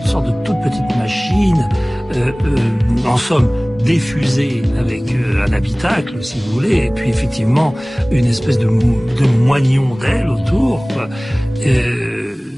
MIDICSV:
0, 0, Header, 1, 7, 480
1, 0, Start_track
1, 0, Key_signature, 3, "major"
1, 0, Tempo, 833333
1, 33, Time_signature, 4, 2, 24, 8
1, 6838, End_track
2, 0, Start_track
2, 0, Title_t, "Vibraphone"
2, 0, Program_c, 0, 11
2, 0, Note_on_c, 0, 76, 91
2, 257, Note_off_c, 0, 76, 0
2, 282, Note_on_c, 0, 78, 95
2, 760, Note_on_c, 0, 80, 100
2, 772, Note_off_c, 0, 78, 0
2, 999, Note_on_c, 0, 81, 93
2, 1004, Note_off_c, 0, 80, 0
2, 1693, Note_off_c, 0, 81, 0
2, 3881, Note_on_c, 0, 69, 101
2, 4124, Note_on_c, 0, 73, 104
2, 4125, Note_off_c, 0, 69, 0
2, 4608, Note_on_c, 0, 71, 80
2, 4613, Note_off_c, 0, 73, 0
2, 4755, Note_off_c, 0, 71, 0
2, 4756, Note_on_c, 0, 69, 75
2, 5537, Note_off_c, 0, 69, 0
2, 5809, Note_on_c, 0, 76, 105
2, 6286, Note_on_c, 0, 73, 86
2, 6296, Note_off_c, 0, 76, 0
2, 6525, Note_on_c, 0, 71, 81
2, 6527, Note_off_c, 0, 73, 0
2, 6766, Note_off_c, 0, 71, 0
2, 6768, Note_on_c, 0, 74, 78
2, 6838, Note_off_c, 0, 74, 0
2, 6838, End_track
3, 0, Start_track
3, 0, Title_t, "String machine"
3, 0, Program_c, 1, 50
3, 0, Note_on_c, 1, 52, 74
3, 35, Note_on_c, 1, 61, 91
3, 35, Note_on_c, 1, 68, 86
3, 971, Note_off_c, 1, 52, 0
3, 985, Note_off_c, 1, 61, 0
3, 985, Note_off_c, 1, 68, 0
3, 991, Note_on_c, 1, 66, 81
3, 992, Note_on_c, 1, 55, 85
3, 992, Note_on_c, 1, 69, 74
3, 993, Note_on_c, 1, 71, 85
3, 1942, Note_off_c, 1, 66, 0
3, 1943, Note_off_c, 1, 55, 0
3, 1943, Note_off_c, 1, 69, 0
3, 1944, Note_off_c, 1, 71, 0
3, 1952, Note_on_c, 1, 59, 81
3, 1952, Note_on_c, 1, 61, 99
3, 1952, Note_on_c, 1, 68, 88
3, 2903, Note_off_c, 1, 59, 0
3, 2903, Note_off_c, 1, 61, 0
3, 2903, Note_off_c, 1, 68, 0
3, 2913, Note_on_c, 1, 57, 74
3, 2913, Note_on_c, 1, 59, 70
3, 2916, Note_on_c, 1, 62, 83
3, 3864, Note_off_c, 1, 57, 0
3, 3864, Note_off_c, 1, 59, 0
3, 3865, Note_off_c, 1, 62, 0
3, 3874, Note_on_c, 1, 59, 85
3, 3875, Note_on_c, 1, 57, 71
3, 3876, Note_on_c, 1, 61, 97
3, 4824, Note_off_c, 1, 57, 0
3, 4824, Note_off_c, 1, 59, 0
3, 4825, Note_off_c, 1, 61, 0
3, 4828, Note_on_c, 1, 69, 76
3, 4830, Note_on_c, 1, 66, 74
3, 4831, Note_on_c, 1, 55, 79
3, 4831, Note_on_c, 1, 71, 86
3, 5781, Note_off_c, 1, 69, 0
3, 5782, Note_off_c, 1, 55, 0
3, 5782, Note_off_c, 1, 66, 0
3, 5782, Note_off_c, 1, 71, 0
3, 5789, Note_on_c, 1, 61, 95
3, 5792, Note_on_c, 1, 56, 83
3, 5792, Note_on_c, 1, 59, 77
3, 6741, Note_off_c, 1, 59, 0
3, 6742, Note_off_c, 1, 61, 0
3, 6743, Note_off_c, 1, 56, 0
3, 6748, Note_on_c, 1, 54, 80
3, 6748, Note_on_c, 1, 59, 67
3, 6750, Note_on_c, 1, 62, 80
3, 6838, Note_off_c, 1, 54, 0
3, 6838, Note_off_c, 1, 59, 0
3, 6838, Note_off_c, 1, 62, 0
3, 6838, End_track
4, 0, Start_track
4, 0, Title_t, "Synth keys"
4, 0, Program_c, 2, 88
4, 0, Control_c, 2, 64, 127
4, 20, Note_on_c, 2, 45, 92
4, 30, Note_on_c, 2, 56, 84
4, 40, Control_c, 2, 64, 0
4, 40, Note_on_c, 2, 61, 85
4, 47, Note_on_c, 2, 71, 113
4, 127, Control_c, 2, 64, 127
4, 309, Note_off_c, 2, 45, 0
4, 314, Note_off_c, 2, 56, 0
4, 319, Note_off_c, 2, 61, 0
4, 322, Note_off_c, 2, 71, 0
4, 405, Note_on_c, 2, 57, 69
4, 414, Note_on_c, 2, 56, 77
4, 423, Note_on_c, 2, 61, 68
4, 432, Note_on_c, 2, 71, 83
4, 982, Note_on_c, 2, 55, 80
4, 984, Note_off_c, 2, 57, 0
4, 989, Note_off_c, 2, 56, 0
4, 991, Note_on_c, 2, 66, 76
4, 993, Note_off_c, 2, 61, 0
4, 998, Note_off_c, 2, 71, 0
4, 1001, Note_on_c, 2, 69, 81
4, 1002, Control_c, 2, 64, 0
4, 1010, Note_on_c, 2, 71, 80
4, 1108, Control_c, 2, 64, 127
4, 1768, Note_off_c, 2, 55, 0
4, 1772, Note_off_c, 2, 66, 0
4, 1777, Note_off_c, 2, 69, 0
4, 1782, Note_off_c, 2, 71, 0
4, 1943, Note_on_c, 2, 45, 96
4, 1953, Note_on_c, 2, 56, 85
4, 1960, Control_c, 2, 64, 0
4, 1961, Note_on_c, 2, 61, 91
4, 1970, Note_on_c, 2, 71, 114
4, 2044, Control_c, 2, 64, 127
4, 2513, Note_off_c, 2, 45, 0
4, 2517, Note_off_c, 2, 56, 0
4, 2522, Note_off_c, 2, 61, 0
4, 2526, Note_off_c, 2, 71, 0
4, 2659, Note_on_c, 2, 57, 79
4, 2667, Note_on_c, 2, 56, 68
4, 2678, Note_on_c, 2, 61, 73
4, 2686, Note_on_c, 2, 64, 87
4, 2906, Note_off_c, 2, 57, 0
4, 2910, Note_off_c, 2, 56, 0
4, 2912, Note_on_c, 2, 47, 79
4, 2915, Note_off_c, 2, 61, 0
4, 2920, Note_off_c, 2, 64, 0
4, 2921, Control_c, 2, 64, 0
4, 2921, Note_on_c, 2, 57, 60
4, 2931, Note_on_c, 2, 61, 53
4, 2940, Note_on_c, 2, 71, 84
4, 2968, Note_on_c, 2, 62, 68
4, 2969, Note_off_c, 2, 61, 0
4, 3033, Control_c, 2, 64, 127
4, 3693, Note_off_c, 2, 47, 0
4, 3697, Note_off_c, 2, 57, 0
4, 3707, Note_off_c, 2, 71, 0
4, 3721, Note_off_c, 2, 62, 0
4, 3874, Note_on_c, 2, 57, 100
4, 3881, Control_c, 2, 64, 0
4, 3884, Note_on_c, 2, 80, 84
4, 3892, Note_on_c, 2, 71, 87
4, 3900, Note_on_c, 2, 73, 96
4, 3984, Control_c, 2, 64, 127
4, 4156, Note_off_c, 2, 57, 0
4, 4161, Note_off_c, 2, 80, 0
4, 4165, Note_off_c, 2, 71, 0
4, 4169, Note_off_c, 2, 73, 0
4, 4252, Note_on_c, 2, 57, 70
4, 4260, Note_on_c, 2, 68, 61
4, 4268, Note_on_c, 2, 71, 61
4, 4278, Note_on_c, 2, 73, 70
4, 4821, Note_on_c, 2, 55, 71
4, 4828, Note_off_c, 2, 57, 0
4, 4829, Note_on_c, 2, 66, 71
4, 4832, Note_off_c, 2, 68, 0
4, 4836, Note_off_c, 2, 71, 0
4, 4839, Note_on_c, 2, 69, 67
4, 4840, Control_c, 2, 64, 0
4, 4841, Note_off_c, 2, 73, 0
4, 4847, Note_on_c, 2, 70, 64
4, 4885, Note_on_c, 2, 71, 84
4, 4887, Note_off_c, 2, 70, 0
4, 4945, Control_c, 2, 64, 127
4, 5607, Note_off_c, 2, 55, 0
4, 5611, Note_off_c, 2, 66, 0
4, 5616, Note_off_c, 2, 69, 0
4, 5639, Note_off_c, 2, 71, 0
4, 5786, Note_on_c, 2, 45, 99
4, 5795, Note_on_c, 2, 56, 86
4, 5800, Control_c, 2, 64, 0
4, 5805, Note_on_c, 2, 61, 85
4, 5812, Note_on_c, 2, 71, 101
4, 5888, Control_c, 2, 64, 127
4, 6354, Note_off_c, 2, 45, 0
4, 6358, Note_off_c, 2, 56, 0
4, 6363, Note_off_c, 2, 61, 0
4, 6367, Note_off_c, 2, 71, 0
4, 6508, Note_on_c, 2, 45, 86
4, 6517, Note_on_c, 2, 56, 75
4, 6526, Note_on_c, 2, 61, 70
4, 6534, Note_on_c, 2, 71, 88
4, 6741, Note_on_c, 2, 47, 79
4, 6751, Note_off_c, 2, 45, 0
4, 6751, Note_on_c, 2, 57, 70
4, 6755, Note_off_c, 2, 56, 0
4, 6759, Note_off_c, 2, 61, 0
4, 6759, Note_on_c, 2, 62, 66
4, 6760, Control_c, 2, 64, 0
4, 6762, Note_off_c, 2, 71, 0
4, 6769, Note_on_c, 2, 71, 83
4, 6838, Note_off_c, 2, 47, 0
4, 6838, Note_off_c, 2, 57, 0
4, 6838, Note_off_c, 2, 62, 0
4, 6838, Note_off_c, 2, 71, 0
4, 6838, End_track
5, 0, Start_track
5, 0, Title_t, "Upright bass"
5, 0, Program_c, 3, 32
5, 35, Note_on_c, 3, 33, 105
5, 369, Note_off_c, 3, 33, 0
5, 429, Note_on_c, 3, 35, 82
5, 504, Note_off_c, 3, 35, 0
5, 757, Note_on_c, 3, 32, 93
5, 961, Note_off_c, 3, 32, 0
5, 987, Note_on_c, 3, 31, 95
5, 1324, Note_off_c, 3, 31, 0
5, 1384, Note_on_c, 3, 31, 84
5, 1461, Note_off_c, 3, 31, 0
5, 1955, Note_on_c, 3, 33, 107
5, 2289, Note_off_c, 3, 33, 0
5, 2349, Note_on_c, 3, 33, 78
5, 2424, Note_off_c, 3, 33, 0
5, 2676, Note_on_c, 3, 32, 92
5, 2881, Note_off_c, 3, 32, 0
5, 2921, Note_on_c, 3, 35, 94
5, 3046, Note_off_c, 3, 35, 0
5, 3157, Note_on_c, 3, 35, 93
5, 3361, Note_off_c, 3, 35, 0
5, 3643, Note_on_c, 3, 32, 92
5, 3767, Note_off_c, 3, 32, 0
5, 3876, Note_on_c, 3, 33, 94
5, 4287, Note_off_c, 3, 33, 0
5, 4600, Note_on_c, 3, 32, 87
5, 4803, Note_off_c, 3, 32, 0
5, 4841, Note_on_c, 3, 31, 95
5, 5044, Note_off_c, 3, 31, 0
5, 5079, Note_on_c, 3, 35, 78
5, 5282, Note_off_c, 3, 35, 0
5, 5797, Note_on_c, 3, 33, 94
5, 6207, Note_off_c, 3, 33, 0
5, 6518, Note_on_c, 3, 33, 87
5, 6722, Note_off_c, 3, 33, 0
5, 6749, Note_on_c, 3, 35, 90
5, 6838, Note_off_c, 3, 35, 0
5, 6838, End_track
6, 0, Start_track
6, 0, Title_t, "Muted upright bass strokes"
6, 3069, Note_on_c, 9, 29, 47
6, 3127, Note_off_c, 9, 29, 0
6, 6838, End_track
7, 0, Start_track
7, 0, Title_t, "Drums"
7, 32, Note_on_c, 9, 36, 121
7, 35, Note_on_c, 9, 42, 69
7, 90, Note_off_c, 9, 36, 0
7, 92, Note_off_c, 9, 42, 0
7, 266, Note_on_c, 9, 42, 49
7, 324, Note_off_c, 9, 42, 0
7, 517, Note_on_c, 9, 38, 123
7, 523, Note_on_c, 9, 42, 89
7, 575, Note_off_c, 9, 38, 0
7, 580, Note_off_c, 9, 42, 0
7, 670, Note_on_c, 9, 42, 48
7, 728, Note_off_c, 9, 42, 0
7, 753, Note_on_c, 9, 36, 100
7, 764, Note_on_c, 9, 42, 61
7, 810, Note_off_c, 9, 36, 0
7, 822, Note_off_c, 9, 42, 0
7, 894, Note_on_c, 9, 42, 46
7, 951, Note_off_c, 9, 42, 0
7, 984, Note_on_c, 9, 36, 98
7, 1003, Note_on_c, 9, 42, 85
7, 1041, Note_off_c, 9, 36, 0
7, 1061, Note_off_c, 9, 42, 0
7, 1229, Note_on_c, 9, 42, 64
7, 1286, Note_off_c, 9, 42, 0
7, 1382, Note_on_c, 9, 36, 91
7, 1386, Note_on_c, 9, 38, 39
7, 1439, Note_off_c, 9, 36, 0
7, 1444, Note_off_c, 9, 38, 0
7, 1480, Note_on_c, 9, 38, 109
7, 1482, Note_on_c, 9, 42, 80
7, 1537, Note_off_c, 9, 38, 0
7, 1539, Note_off_c, 9, 42, 0
7, 1615, Note_on_c, 9, 36, 88
7, 1672, Note_off_c, 9, 36, 0
7, 1711, Note_on_c, 9, 46, 48
7, 1769, Note_off_c, 9, 46, 0
7, 1952, Note_on_c, 9, 36, 110
7, 1954, Note_on_c, 9, 42, 65
7, 2009, Note_off_c, 9, 36, 0
7, 2012, Note_off_c, 9, 42, 0
7, 2185, Note_on_c, 9, 42, 50
7, 2242, Note_off_c, 9, 42, 0
7, 2436, Note_on_c, 9, 38, 117
7, 2441, Note_on_c, 9, 42, 81
7, 2493, Note_off_c, 9, 38, 0
7, 2499, Note_off_c, 9, 42, 0
7, 2592, Note_on_c, 9, 42, 47
7, 2649, Note_off_c, 9, 42, 0
7, 2673, Note_on_c, 9, 36, 90
7, 2683, Note_on_c, 9, 42, 56
7, 2730, Note_off_c, 9, 36, 0
7, 2741, Note_off_c, 9, 42, 0
7, 2814, Note_on_c, 9, 42, 44
7, 2871, Note_off_c, 9, 42, 0
7, 2924, Note_on_c, 9, 42, 78
7, 2981, Note_off_c, 9, 42, 0
7, 3066, Note_on_c, 9, 36, 85
7, 3123, Note_off_c, 9, 36, 0
7, 3149, Note_on_c, 9, 42, 70
7, 3153, Note_on_c, 9, 36, 94
7, 3207, Note_off_c, 9, 42, 0
7, 3211, Note_off_c, 9, 36, 0
7, 3307, Note_on_c, 9, 38, 37
7, 3365, Note_off_c, 9, 38, 0
7, 3399, Note_on_c, 9, 38, 121
7, 3400, Note_on_c, 9, 42, 74
7, 3456, Note_off_c, 9, 38, 0
7, 3458, Note_off_c, 9, 42, 0
7, 3634, Note_on_c, 9, 46, 50
7, 3691, Note_off_c, 9, 46, 0
7, 3873, Note_on_c, 9, 36, 112
7, 3876, Note_on_c, 9, 42, 65
7, 3931, Note_off_c, 9, 36, 0
7, 3934, Note_off_c, 9, 42, 0
7, 4106, Note_on_c, 9, 42, 50
7, 4114, Note_on_c, 9, 36, 76
7, 4164, Note_off_c, 9, 42, 0
7, 4171, Note_off_c, 9, 36, 0
7, 4357, Note_on_c, 9, 38, 127
7, 4363, Note_on_c, 9, 42, 81
7, 4415, Note_off_c, 9, 38, 0
7, 4420, Note_off_c, 9, 42, 0
7, 4513, Note_on_c, 9, 42, 43
7, 4571, Note_off_c, 9, 42, 0
7, 4596, Note_on_c, 9, 36, 91
7, 4609, Note_on_c, 9, 42, 61
7, 4653, Note_off_c, 9, 36, 0
7, 4667, Note_off_c, 9, 42, 0
7, 4739, Note_on_c, 9, 42, 44
7, 4796, Note_off_c, 9, 42, 0
7, 4850, Note_on_c, 9, 42, 76
7, 4908, Note_off_c, 9, 42, 0
7, 5071, Note_on_c, 9, 42, 62
7, 5075, Note_on_c, 9, 36, 90
7, 5129, Note_off_c, 9, 42, 0
7, 5132, Note_off_c, 9, 36, 0
7, 5230, Note_on_c, 9, 38, 36
7, 5288, Note_off_c, 9, 38, 0
7, 5324, Note_on_c, 9, 38, 114
7, 5326, Note_on_c, 9, 42, 76
7, 5381, Note_off_c, 9, 38, 0
7, 5383, Note_off_c, 9, 42, 0
7, 5556, Note_on_c, 9, 42, 65
7, 5614, Note_off_c, 9, 42, 0
7, 5794, Note_on_c, 9, 36, 103
7, 5798, Note_on_c, 9, 42, 63
7, 5851, Note_off_c, 9, 36, 0
7, 5856, Note_off_c, 9, 42, 0
7, 6031, Note_on_c, 9, 42, 54
7, 6034, Note_on_c, 9, 36, 84
7, 6089, Note_off_c, 9, 42, 0
7, 6092, Note_off_c, 9, 36, 0
7, 6278, Note_on_c, 9, 38, 108
7, 6284, Note_on_c, 9, 42, 83
7, 6336, Note_off_c, 9, 38, 0
7, 6342, Note_off_c, 9, 42, 0
7, 6434, Note_on_c, 9, 42, 48
7, 6491, Note_off_c, 9, 42, 0
7, 6515, Note_on_c, 9, 36, 89
7, 6527, Note_on_c, 9, 42, 59
7, 6572, Note_off_c, 9, 36, 0
7, 6585, Note_off_c, 9, 42, 0
7, 6656, Note_on_c, 9, 42, 41
7, 6714, Note_off_c, 9, 42, 0
7, 6746, Note_on_c, 9, 36, 86
7, 6767, Note_on_c, 9, 42, 74
7, 6804, Note_off_c, 9, 36, 0
7, 6825, Note_off_c, 9, 42, 0
7, 6838, End_track
0, 0, End_of_file